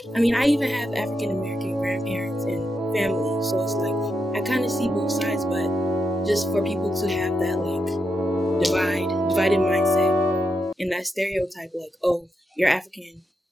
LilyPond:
<<
  \new Staff \with { instrumentName = "French horn" } { \time 12/8 \key a \major \tempo 4. = 45 a'4 d''8 cis''4 b'8 a'4 gis'8 fis'4 e'8 | fis'4 e'8 fis'4 gis'8 a'4 r8 d''4 cis''8 | }
  \new Staff \with { instrumentName = "French horn" } { \time 12/8 \key a \major cis'2. e'4. cis'4.~ | cis'2~ cis'8 r8 cis'8 d'8 e'8 fis'4. | }
  \new Staff \with { instrumentName = "French horn" } { \time 12/8 \key a \major cis'4. cis'4. cis'2 d'4 | e'4 r8 e'4. e'2. | }
  \new Staff \with { instrumentName = "French horn" } { \clef bass \time 12/8 \key a \major a,1~ a,8 gis,4. | fis,1. | }
>>